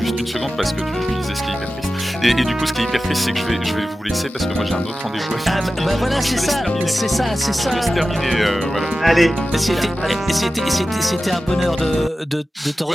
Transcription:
Already playing: fingered electric bass D#2
0.02 grand piano F#3 F#4 A#4, high conga, short guiro
0.08 low timbale
0.17 high conga, high timbale, long guiro, maracas
0.33 grand piano D#3 D#4 D#5, high conga, maracas
0.47 trombone A#3, high conga, high timbale, low timbale, short guiro, maracas
0.63 fingered electric bass A#1, grand piano D#3 D#4 D#5, trombone C#4, high conga, high timbale, short guiro, maracas
0.78 trombone D#4, high conga, long guiro, maracas
0.93 grand piano F#3 F#4 A#4, trombone F#4, high conga, maracas
1.08 fingered electric bass C#2, high conga, high timbale, low timbale, short guiro, maracas
1.23 grand piano C#3 C#4 C#5, trombone C#4, short guiro, maracas
1.38 grand piano C#3 C#4 C#5, high conga, high timbale, long guiro, maracas
1.53 grand piano E3 E4 G#4, high conga, high timbale, maracas
1.68 high conga, low timbale, short guiro, maracas
1.83 fingered electric bass F#2, grand piano C#3 C#4 C#5, high conga, high timbale, short guiro, maracas
1.99 high conga, high timbale, long guiro, maracas
2.14 grand piano E3 E4 F#4, high conga, maracas
2.29 fingered electric bass B1, trombone E4, high conga, high timbale, low timbale, short guiro, maracas
2.44 grand piano D#3 D#4 F#4, trombone D#4, high conga, short guiro, maracas
2.59 high conga, high timbale, long guiro, maracas
2.74 grand piano B2 B3 B4, trombone B3, high conga, maracas
2.89 high conga, high timbale, low timbale, short guiro, maracas
3.04 fingered electric bass F#2, grand piano B2 B3 B4, high conga, high timbale, short guiro, maracas
3.20 trombone A#3, high conga, long guiro, maracas
3.34 grand piano D#3 D#4 F#4, trombone A#3, high conga, maracas
3.50 fingered electric bass F2, high conga, high timbale, low timbale, short guiro, maracas
3.64 grand piano A2 A3 A4, trombone D#4, high conga, short guiro, maracas
4.09 fingered electric bass F2, grand piano C4 D#4 F4, high conga, high timbale, long guiro, maracas
4.39 fingered electric bass F2, grand piano C4 D#4 F4, high conga, high timbale, long guiro, maracas
4.55 fingered electric bass F2, grand piano C4 D#4 F4, high conga, high timbale, long guiro, maracas
4.70 fingered electric bass F2, trombone C3, grand piano C4 D#4 F4, high conga, high timbale, long guiro, maracas
4.88 trombone C#3
5.00 high conga, high timbale, long guiro, maracas
5.16 grand piano C#3 C#4 D#4, trombone D#3, high conga
5.30 high conga, high timbale, low timbale, short guiro, maracas
5.46 fingered electric bass A#1, grand piano C#3 C#4 D#4, trombone F#3, low conga, high timbale, short guiro, maracas
5.61 high conga, long guiro, maracas
5.76 grand piano A#2 A#3 A#4, trombone D#3, high conga
5.91 fingered electric bass G#1, grand piano C#3 C#4 D#4, high conga, high timbale, low timbale, short guiro, maracas
6.06 trombone E3, high conga, short guiro, maracas
6.21 grand piano C3 C4 C5, high conga, high timbale, long guiro, maracas
6.37 grand piano E3 E4 F#4, high conga
6.51 high conga, high timbale, low timbale, short guiro, maracas
6.66 fingered electric bass G#2, grand piano C3 C4 C5, short guiro, maracas
6.81 high conga, high timbale, long guiro, maracas
6.96 grand piano C3 C4 C5, high conga, high timbale
7.11 fingered electric bass C#2, grand piano E3 E4 F#4, high conga, low timbale, short guiro, maracas
7.26 grand piano C#3 C#4 C#5, high timbale, short guiro, maracas
7.41 trombone C#3, high conga, high timbale, long guiro, maracas
7.57 trombone A#2, grand piano F3 F4 G#4, high conga
7.71 high conga, high timbale, low timbale, short guiro, maracas
7.86 fingered electric bass G#1, grand piano F3 F4 G#4, trombone F3, low conga, high timbale, short guiro, maracas
8.02 trombone F3, high conga, low conga, long guiro, maracas
8.16 grand piano C#3 C#4 C#5, trombone F3, high conga, maracas
8.31 fingered electric bass D#2, grand piano F3 F4 G#4, high conga, high timbale, low timbale, short guiro, maracas
8.46 trombone D#3, high conga, short guiro, maracas
8.61 trombone C#3, grand piano C#3 C#4 C#5, high timbale, long guiro, maracas
8.77 trombone D#3, grand piano G3 G4 A#4, high conga, high timbale
8.91 high conga, short guiro, maracas
9.06 fingered electric bass A#1, grand piano C#3 C#4 C#5, trombone C#3, low timbale, short guiro, maracas
9.21 low timbale, long guiro, maracas
9.37 grand piano C#3 C#4 C#5, high conga, low timbale, maracas
9.52 fingered electric bass G#1, trombone D#3, grand piano G3 G4 A#4, high conga, low timbale, short guiro, maracas
9.67 grand piano C3 C4 C5, trombone F3, low timbale, short guiro, maracas
9.82 high conga, high timbale, long guiro, maracas
9.97 grand piano D#3 D#4 G4, trombone G3, high conga
10.12 high conga, high timbale, low timbale, short guiro, maracas
10.26 fingered electric bass D#2, grand piano D#3 D#4 G4, low conga, high timbale, short guiro, maracas
10.42 trombone A#3, long guiro, maracas
10.57 grand piano C3 C4 C5, trombone G3, high conga, maracas
10.72 fingered electric bass F2, grand piano D#3 D#4 G4, high conga, high timbale, low timbale, short guiro, maracas
10.87 trombone A3, high conga, short guiro, maracas
11.02 grand piano C3 C4 C5, high conga, high timbale, long guiro, maracas
11.18 grand piano D#3 D#4 F4, high conga, maracas
11.32 high conga, high timbale, low timbale, short guiro, maracas
11.47 fingered electric bass C2, grand piano C3 C4 C5, short guiro, maracas
11.62 high conga, high timbale, long guiro, maracas
11.78 fingered electric bass C2, grand piano C3 C4 C5, high conga, high timbale, maracas
11.93 fingered electric bass A#1, trombone C3, grand piano D#3 D#4 F4, high conga, low timbale, short guiro, maracas

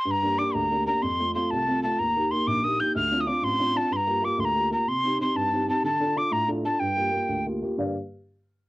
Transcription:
0.05 upright piano G2, tin whistle C6
0.11 tin whistle A#5
0.23 upright piano A#3 D4 G4
0.38 upright piano A#3 D4 G4, tin whistle D6
0.54 upright piano D2, tin whistle A#5
0.71 upright piano A#3 D4 G4
0.86 upright piano A#3 D4 G4, tin whistle A#5
1.02 upright piano F2, tin whistle C6
1.20 upright piano A3 C4 F4
1.34 upright piano A3 C4 F4, tin whistle C6
1.50 upright piano C2, tin whistle A5
1.68 upright piano A3 C4 F4
1.83 upright piano A3 C4 F4, tin whistle A5
1.99 upright piano D#2, tin whistle A#5
2.16 upright piano A#3 D#4 G4
2.31 upright piano A#3 D#4 G4, tin whistle C6
2.47 upright piano A#1, tin whistle D6
2.64 upright piano A#3 D#4 G4, tin whistle D#6
2.80 upright piano A#3 D#4 G4, tin whistle G6
2.95 upright piano D2, tin whistle F6
3.12 upright piano C4 D4 F4
3.20 tin whistle D#6
3.26 upright piano C4 D4 F4, tin whistle D6
3.42 upright piano A1, tin whistle C6
3.58 upright piano C4 D4 F4
3.74 upright piano C4 D4 F4, tin whistle A5
3.90 upright piano G2, tin whistle C6
3.96 tin whistle A#5
4.07 upright piano A#3 F4 G4
4.22 upright piano A#3 F4 G4, tin whistle D6
4.38 upright piano D2, tin whistle C6
4.45 tin whistle A#5
4.55 upright piano A#3 F4 G4
4.70 upright piano A#3 F4 G4, tin whistle A#5
4.87 upright piano C3, tin whistle C6
5.04 upright piano C4 D#4 G4
5.19 upright piano C4 D#4, tin whistle C6
5.35 upright piano G2, tin whistle A5
5.52 upright piano C4 D#4 G4
5.67 upright piano C4 D#4 G4, tin whistle A5
5.84 upright piano D3, tin whistle A5
6.00 upright piano D4 F4 A4
6.16 upright piano D4 F4 A4, tin whistle D6
6.31 upright piano A2, tin whistle A#5
6.48 upright piano D4 F4 A4
6.64 upright piano D4 F4 A4, tin whistle A5
6.80 upright piano G2, tin whistle G5
6.96 upright piano A#3 F4 G4
7.12 upright piano A#3 F4 G4
7.28 upright piano D2
7.46 upright piano A#3 F4 G4
7.62 upright piano A#3 F4 G4
7.77 upright piano G2 D3 A#3 G4 D5 F5

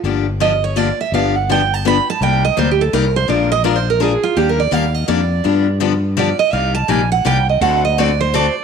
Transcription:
0.03 fretless electric bass G1, steel-string acoustic guitar D3 F3 A#3 D4 G4
0.40 steel-string acoustic guitar D3 F3 A#3 D4 G4 D#5
0.64 steel-string acoustic guitar C#5
0.76 steel-string acoustic guitar D3 F3 A#3 D4 G4 D5
1.01 steel-string acoustic guitar E5
1.12 fretless electric bass G1, steel-string acoustic guitar D3 F3 B3 D4 G4 F5
1.36 steel-string acoustic guitar F#5
1.49 steel-string acoustic guitar D3 F3 B3 D4 G4 G5
1.74 steel-string acoustic guitar A5
1.85 steel-string acoustic guitar D3 F3 B3 D4 G4 B5
2.10 steel-string acoustic guitar A5
2.21 fretless electric bass C2, steel-string acoustic guitar C3 G3 A#3 D#4 G4 G5
2.45 steel-string acoustic guitar D#5
2.57 fretless electric bass D2, steel-string acoustic guitar C3 G3 A#3 D#4 G4 C5
2.71 steel-string acoustic guitar G4
2.81 steel-string acoustic guitar A4
2.93 fretless electric bass C2, steel-string acoustic guitar C3 G3 A#3 D#4 G4 A#4
3.16 steel-string acoustic guitar C5
3.28 fretless electric bass A#1, steel-string acoustic guitar F3 G#3 D4 F4 A#4 D5
3.52 steel-string acoustic guitar D#5
3.64 steel-string acoustic guitar F3 G#3 D4 F4 A#4 D5
3.76 steel-string acoustic guitar C5
3.90 steel-string acoustic guitar A#4
4.00 steel-string acoustic guitar F3 G#3 D4 F4 G#4 A#4
4.23 steel-string acoustic guitar F4
4.36 fretless electric bass D#2, steel-string acoustic guitar D#3 G3 A#3 D4 G4
4.49 steel-string acoustic guitar A#4
4.60 steel-string acoustic guitar D5
4.71 fretless electric bass D#2, steel-string acoustic guitar D#3 G3 A#3 D4 G4 F5
4.95 steel-string acoustic guitar D#5
5.08 fretless electric bass F2, steel-string acoustic guitar D#3 G3 A#3 D4 G4 D5
5.44 fretless electric bass G2, steel-string acoustic guitar D3 F3 B3 D4 G4
5.80 steel-string acoustic guitar D3 F3 B3 D4 G4
6.17 steel-string acoustic guitar D3 F3 B3 D4 G4 D5
6.39 steel-string acoustic guitar D#5
6.53 fretless electric bass C2, steel-string acoustic guitar C3 G3 A#3 D#4 G4 F5
6.75 steel-string acoustic guitar A5
6.88 fretless electric bass A#1, steel-string acoustic guitar C3 G3 A#3 D#4 G4 G#5
7.12 steel-string acoustic guitar F#5
7.25 fretless electric bass C2, steel-string acoustic guitar C3 G3 A#3 D#4 G4 G5
7.49 steel-string acoustic guitar D#5
7.61 fretless electric bass D2, steel-string acoustic guitar D3 A3 C4 F#4 A4 F#5
7.85 steel-string acoustic guitar D#5
7.98 steel-string acoustic guitar D3 A3 C4 F#4 A4 D5
8.21 steel-string acoustic guitar C5
8.34 steel-string acoustic guitar D3 A3 C4 F#4 A4 D5

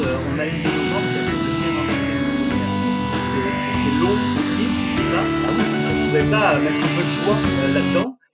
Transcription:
Already playing: distorted electric guitar B3 G4
0.03 fingered electric bass E1, distorted electric guitar E3, tonewheel organ G3 B4 E5, kick, open hi-hat
0.34 distorted electric guitar B3, open hi-hat
0.50 fingered electric bass D2
0.65 transistor combo organ F#4, distorted electric guitar G4, snare, open hi-hat
0.96 fingered electric bass B1, distorted electric guitar D4, open hi-hat
1.27 fingered electric bass D2, distorted electric guitar B3, transistor combo organ E4, kick, open hi-hat
1.58 distorted electric guitar G4, open hi-hat
1.74 fingered electric bass E1
1.88 transistor combo organ C#4, distorted electric guitar D4, snare, open hi-hat
2.19 fingered electric bass D2, distorted electric guitar B3, open hi-hat
2.50 fingered electric bass G1, distorted electric guitar G3, transistor combo organ B3, tonewheel organ G5, kick, open hi-hat
2.81 distorted electric guitar B3, open hi-hat
2.97 fingered electric bass E1
3.12 distorted electric guitar G4, snare, open hi-hat
3.43 fingered electric bass D2, distorted electric guitar D4, open hi-hat
3.74 fingered electric bass E1, distorted electric guitar B3, kick, open hi-hat
4.05 distorted electric guitar G4, open hi-hat
4.20 fingered electric bass G1
4.36 fingered electric bass G2, distorted electric guitar D4, transistor combo organ D4, snare, open hi-hat
4.52 fingered electric bass F#2
4.66 fingered electric bass E2, distorted electric guitar B3, open hi-hat
4.82 fingered electric bass D2
4.96 fingered electric bass D2, distorted electric guitar D3 A3 D4, transistor combo organ E4, tonewheel organ F#4 A4 D5 E5, kick, crash
5.28 open hi-hat
5.58 fingered electric bass A1, distorted electric guitar D3 A3 D4, transistor combo organ F#4, snare, open hi-hat
5.66 transistor combo organ E4
5.73 transistor combo organ F#4
5.90 fingered electric bass D2, distorted electric guitar D3 A3 D4, kick, open hi-hat
6.06 muted distorted electric guitar stroke
6.20 fingered electric bass D2, transistor combo organ D4, kick, open hi-hat
6.36 distorted electric guitar A3 D4
6.51 distorted electric guitar D3 A3 D4, fingered electric bass D3, open hi-hat
6.67 muted distorted electric guitar stroke, snare
6.82 distorted electric guitar D3 A3 D4, snare, open hi-hat
7.13 distorted electric guitar D3 A3 D4, open hi-hat
7.29 fingered electric bass C#2, distorted electric guitar A3 D4, snare
7.43 fingered electric bass F#2, distorted electric guitar F#2 C#3 F#3, transistor combo organ C#4, tonewheel organ A#4 C#5 F#5, kick, open hi-hat
7.75 open hi-hat

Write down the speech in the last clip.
On a une de nos membres qui a fait, vous êtes bien gentils, les chouchous, mais c'est long, c'est triste, tout ça. Ah oui. Est-ce qu'on pourrait pas mettre un peu de joie euh, là-dedans?